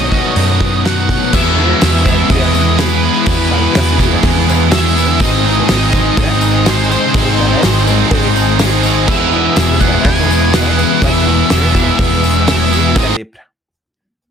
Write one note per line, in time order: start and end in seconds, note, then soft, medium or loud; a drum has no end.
0.00 0.17 B1 medium
0.00 1.32 B2 medium
0.00 1.32 D#3 medium
0.00 0.60 F#3 medium
0.00 1.32 A3 medium
0.00 1.33 B3 medium
0.00 0.11 C#4 medium
0.00 1.33 F#4 loud
0.00 1.32 B4 medium
0.00 0.82 D#5 medium
0.00 1.32 A5 medium
0.00 1.30 C#6 medium
0.00 1.32 D#6 medium
0.11 0.83 B2 medium
0.11 0.84 D#3 medium
0.11 0.84 A3 medium
0.11 0.84 B3 medium
0.11 1.34 C#4 medium
0.11 0.83 F#4 medium
0.11 kick medium
0.11 open hi-hat soft
0.36 1.14 F#2 medium
0.36 0.84 D#4 medium
0.36 open hi-hat medium
0.60 1.09 F#3 medium
0.60 kick medium
0.60 open hi-hat soft
0.85 1.32 B2 medium
0.85 1.32 D#3 medium
0.85 1.33 A3 medium
0.85 1.33 B3 medium
0.85 1.34 D#4 medium
0.85 1.34 F#4 loud
0.85 1.35 F#5 loud
0.85 snare loud
0.85 open hi-hat medium
1.09 1.34 F#3 medium
1.09 kick medium
1.09 open hi-hat soft
1.32 2.07 E2 medium
1.32 1.72 E2 medium
1.32 2.06 E3 medium
1.32 1.59 G#3 medium
1.32 1.58 B3 medium
1.32 5.17 E4 medium
1.32 1.58 E4 medium
1.32 1.57 G#4 loud
1.32 5.17 B4 medium
1.32 2.30 E5 loud
1.32 12.92 G#5 medium
1.32 5.17 D#6 medium
1.32 kick loud
1.32 crash loud
1.32 tambourine medium
1.57 1.80 G#3 medium
1.57 1.81 B3 medium
1.57 1.82 E4 medium
1.57 1.82 G#4 medium
1.57 tambourine soft
1.80 3.25 E2 loud
1.80 2.21 E2 loud
1.80 3.26 E3 medium
1.80 2.06 G#3 medium
1.80 2.06 B3 medium
1.80 2.05 E4 medium
1.80 2.04 G#4 medium
1.80 snare loud
1.80 open hi-hat medium
1.80 tambourine medium
2.05 2.55 E2 medium
2.05 2.55 E3 medium
2.05 2.29 G#3 medium
2.05 2.29 B3 medium
2.05 2.30 E4 medium
2.05 2.31 G#4 loud
2.05 kick medium
2.05 tambourine medium
2.30 3.08 E2 loud
2.30 2.55 G#3 medium
2.30 2.53 B3 medium
2.30 2.53 E4 medium
2.30 2.53 G#4 medium
2.30 2.81 D#5 loud
2.30 kick loud
2.30 open hi-hat medium
2.30 tambourine soft
2.53 2.78 G#3 medium
2.53 2.77 B3 medium
2.53 2.78 E4 medium
2.53 2.79 G#4 medium
2.53 tambourine medium
2.77 3.26 E2 medium
2.77 3.26 E3 loud
2.77 3.05 G#3 medium
2.77 3.03 B3 loud
2.77 3.02 E4 loud
2.77 3.02 G#4 loud
2.77 3.26 B4 medium
2.77 snare loud
2.77 open hi-hat medium
2.77 tambourine medium
3.02 3.28 G#3 medium
3.02 3.27 B3 medium
3.02 3.28 E4 medium
3.02 3.29 G#4 medium
3.26 3.66 E2 loud
3.26 3.76 E2 loud
3.26 3.76 E3 medium
3.26 3.53 G#3 medium
3.26 3.51 B3 loud
3.26 3.51 E4 medium
3.26 3.50 G#4 loud
3.26 3.96 B4 medium
3.26 kick loud
3.26 open hi-hat medium
3.26 tambourine medium
3.51 3.75 G#3 medium
3.51 3.75 B3 medium
3.51 3.75 E4 medium
3.51 3.77 G#4 medium
3.74 4.23 E2 medium
3.74 4.15 E2 loud
3.74 4.24 E3 loud
3.74 4.00 G#3 medium
3.74 3.99 B3 medium
3.74 3.99 E4 medium
3.74 3.99 G#4 medium
3.74 snare loud
3.74 open hi-hat medium
3.74 tambourine medium
3.99 4.49 E2 medium
3.99 4.49 E3 medium
3.99 4.22 G#3 medium
3.99 4.23 B3 medium
3.99 4.23 E4 medium
3.99 4.25 G#4 medium
3.99 kick medium
3.99 tambourine medium
4.23 5.22 E2 loud
4.23 4.49 G#3 medium
4.23 4.48 B3 medium
4.23 4.47 E4 medium
4.23 4.47 G#4 medium
4.23 kick loud
4.23 open hi-hat medium
4.23 tambourine soft
4.47 4.73 G#3 medium
4.47 4.72 B3 medium
4.47 4.72 E4 medium
4.47 4.74 G#4 medium
4.47 tambourine medium
4.71 5.19 E2 medium
4.71 5.19 E3 loud
4.71 4.98 G#3 medium
4.71 4.96 B3 loud
4.71 4.95 E4 loud
4.71 4.95 G#4 loud
4.71 5.21 E5 loud
4.71 snare loud
4.71 open hi-hat medium
4.71 tambourine loud
4.96 5.21 G#3 medium
4.96 5.20 B3 medium
4.96 5.20 E4 medium
4.96 5.22 G#4 medium
4.96 tambourine medium
5.20 5.59 G#1 loud
5.20 5.94 G#2 medium
5.20 5.70 D#3 medium
5.20 5.46 G#3 loud
5.20 5.45 C4 medium
5.20 5.45 D#4 loud
5.20 5.44 G#4 loud
5.20 9.05 C5 medium
5.20 9.04 D#5 medium
5.20 6.18 D#5 loud
5.20 13.17 D#6 medium
5.20 kick loud
5.20 open hi-hat medium
5.20 tambourine medium
5.44 5.68 G#3 medium
5.44 5.69 C4 medium
5.44 5.69 D#4 medium
5.44 5.71 G#4 medium
5.44 tambourine soft
5.68 6.08 G#1 loud
5.68 7.13 G#2 medium
5.68 6.18 D#3 loud
5.68 5.93 G#3 medium
5.68 5.93 C4 medium
5.68 5.92 D#4 medium
5.68 5.92 G#4 medium
5.68 snare loud
5.68 open hi-hat medium
5.68 tambourine medium
5.92 6.42 G#2 medium
5.92 6.42 D#3 medium
5.92 6.16 G#3 medium
5.92 6.16 C4 medium
5.92 6.18 D#4 medium
5.92 6.19 G#4 loud
5.92 kick medium
5.92 tambourine medium
6.16 6.95 G#1 medium
6.16 6.43 G#3 medium
6.16 6.41 C4 medium
6.16 6.42 D#4 medium
6.16 6.41 G#4 medium
6.16 6.68 D#5 loud
6.16 kick loud
6.16 open hi-hat medium
6.16 tambourine soft
6.41 6.66 G#3 medium
6.41 6.65 C4 medium
6.41 6.67 D#4 medium
6.41 6.67 G#4 medium
6.41 tambourine medium
6.65 7.12 G#2 medium
6.65 7.13 D#3 medium
6.65 6.91 G#3 loud
6.65 6.90 C4 loud
6.65 6.90 D#4 medium
6.65 6.89 G#4 loud
6.65 6.90 C5 medium
6.65 snare loud
6.65 open hi-hat medium
6.65 tambourine loud
6.89 7.14 G#3 medium
6.89 7.14 C4 medium
6.89 7.15 D#4 medium
6.89 7.16 G#4 medium
6.89 7.84 C5 medium
6.89 tambourine medium
7.14 7.53 G#1 loud
7.14 7.63 G#2 medium
7.14 7.63 D#3 medium
7.14 7.39 G#3 medium
7.14 7.38 C4 medium
7.14 7.38 D#4 loud
7.14 7.37 G#4 loud
7.14 kick loud
7.14 open hi-hat medium
7.14 tambourine medium
7.37 7.61 G#3 medium
7.37 7.61 C4 medium
7.37 7.63 D#4 medium
7.37 7.63 G#4 medium
7.37 tambourine soft
7.62 8.02 G#1 loud
7.62 8.11 G#2 medium
7.62 8.11 D#3 loud
7.62 7.87 G#3 medium
7.62 7.86 C4 medium
7.62 7.86 D#4 medium
7.62 7.85 G#4 medium
7.62 snare loud
7.62 open hi-hat medium
7.62 tambourine medium
7.86 8.36 G#2 medium
7.86 8.36 D#3 medium
7.86 8.10 G#3 medium
7.86 8.10 C4 medium
7.86 8.12 D#4 loud
7.86 8.13 G#4 medium
7.86 tambourine medium
8.10 9.08 G#1 loud
8.10 8.37 G#3 medium
8.10 8.35 C4 medium
8.10 8.35 D#4 medium
8.10 8.34 G#4 medium
8.10 kick loud
8.10 open hi-hat medium
8.10 tambourine soft
8.35 8.61 G#3 medium
8.35 8.60 C4 medium
8.35 8.61 D#4 medium
8.35 8.62 G#4 medium
8.35 tambourine medium
8.59 9.07 G#2 loud
8.59 9.07 D#3 loud
8.59 8.85 G#3 medium
8.59 8.84 C4 loud
8.59 8.84 D#4 loud
8.59 8.83 G#4 loud
8.59 snare loud
8.59 open hi-hat medium
8.59 tambourine loud
8.83 9.09 G#3 medium
8.83 9.08 C4 medium
8.83 9.10 D#4 medium
8.83 9.10 G#4 medium
8.83 tambourine medium
9.08 9.47 E1 loud
9.08 9.83 E2 medium
9.08 9.83 E3 medium
9.08 9.34 G#3 loud
9.08 9.33 B3 medium
9.08 9.32 E4 loud
9.08 9.32 G#4 loud
9.08 12.92 B4 medium
9.08 9.83 E5 loud
9.08 12.93 E5 medium
9.08 kick loud
9.08 tambourine medium
9.08 crash loud
9.32 9.56 G#3 medium
9.32 9.57 B3 medium
9.32 9.58 E4 medium
9.32 9.59 G#4 medium
9.32 tambourine soft
9.55 9.95 E1 loud
9.55 11.00 E2 loud
9.55 11.01 E3 medium
9.55 9.82 G#3 medium
9.55 9.82 B3 medium
9.55 9.81 E4 medium
9.55 9.80 G#4 loud
9.55 snare loud
9.55 open hi-hat medium
9.55 tambourine loud
9.80 10.31 E2 medium
9.80 10.31 E3 medium
9.80 10.04 G#3 medium
9.80 10.04 B3 medium
9.80 10.05 E4 loud
9.80 10.07 G#4 loud
9.80 10.05 F#5 loud
9.80 kick medium
9.80 tambourine medium
10.05 10.82 E1 medium
10.05 10.31 G#3 medium
10.05 10.30 B3 medium
10.05 10.29 E4 medium
10.05 10.29 G#4 medium
10.05 10.55 G#5 loud
10.05 kick loud
10.05 open hi-hat medium
10.05 tambourine soft
10.30 10.54 G#3 medium
10.30 10.54 B3 medium
10.30 10.54 E4 medium
10.30 10.55 G#4 medium
10.30 tambourine medium
10.53 11.00 E2 medium
10.53 11.00 E3 loud
10.53 10.79 G#3 loud
10.53 10.78 B3 medium
10.53 10.77 E4 medium
10.53 10.77 G#4 loud
10.53 11.04 F#5 loud
10.53 snare loud
10.53 open hi-hat medium
10.53 tambourine loud
10.77 11.01 G#3 medium
10.77 11.01 B3 medium
10.77 11.02 E4 medium
10.77 11.03 G#4 medium
10.77 tambourine medium
11.01 11.41 E1 medium
11.01 11.50 E2 loud
11.01 11.50 E3 medium
11.01 11.29 G#3 medium
11.01 11.27 B3 loud
11.01 11.26 E4 loud
11.01 11.26 G#4 medium
11.01 12.47 E5 loud
11.01 kick loud
11.01 open hi-hat medium
11.01 tambourine medium
11.27 11.50 G#3 medium
11.27 11.49 B3 medium
11.27 11.50 E4 medium
11.27 11.52 G#4 medium
11.27 tambourine soft
11.49 11.89 E1 loud
11.49 11.99 E2 loud
11.49 11.99 E3 loud
11.49 11.76 G#3 medium
11.49 11.75 B3 loud
11.49 11.74 E4 medium
11.49 11.74 G#4 medium
11.49 snare loud
11.49 open hi-hat medium
11.49 tambourine loud
11.75 12.25 E2 medium
11.75 12.25 E3 medium
11.75 11.98 G#3 medium
11.75 11.98 B3 medium
11.75 11.99 E4 loud
11.75 12.01 G#4 medium
11.75 kick medium
11.75 tambourine medium
11.99 12.96 E1 medium
11.99 12.24 G#3 medium
11.99 12.22 B3 medium
11.99 12.21 E4 medium
11.99 12.21 G#4 medium
11.99 kick loud
11.99 open hi-hat medium
11.99 tambourine soft
12.22 12.48 G#3 medium
12.22 12.48 B3 medium
12.22 12.48 E4 medium
12.22 12.49 G#4 medium
12.22 tambourine medium
12.47 12.94 E2 loud
12.47 12.95 E3 medium
12.47 12.73 G#3 loud
12.47 12.71 B3 loud
12.47 12.71 E4 loud
12.47 12.71 G#4 loud
12.47 12.97 E5 medium
12.47 snare loud
12.47 open hi-hat medium
12.47 tambourine loud
12.71 12.95 G#3 medium
12.71 12.95 B3 medium
12.71 12.95 E4 medium
12.71 12.96 G#4 medium
12.71 tambourine medium
12.94 13.17 G#1 loud
12.94 13.17 G#2 medium
12.94 13.17 D#3 loud
12.94 13.17 G#3 medium
12.94 13.17 C4 loud
12.94 13.17 D#4 loud
12.94 13.17 G#4 loud
12.94 13.17 C5 medium
12.94 13.17 D#5 medium
12.94 13.17 D#5 loud
12.94 13.17 G#5 medium
12.94 kick loud
12.94 open hi-hat medium
12.94 tambourine medium